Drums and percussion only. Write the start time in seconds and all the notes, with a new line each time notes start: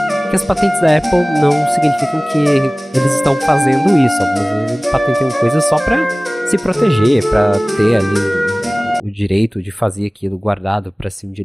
0.10 maracas
0.41 maracas
0.57 maracas
0.88 maracas
1.04 maracas
1.36 maracas
1.51 maracas
1.83 maracas
1.98 maracas
2.30 maracas
2.46 maracas
2.78 maracas
2.94 maracas
3.25 maracas
3.41 maracas
3.72 maracas
3.88 maracas
4.20 maracas
4.36 maracas
4.68 maracas
4.83 maracas
5.15 maracas
5.30 maracas
5.62 maracas
5.77 maracas
6.10 maracas
6.25 maracas
6.58 maracas
6.73 maracas
7.05 maracas
7.21 maracas
7.53 maracas
7.68 maracas
8.00 maracas
8.16 maracas
8.48 maracas
8.63 maracas
8.95 maracas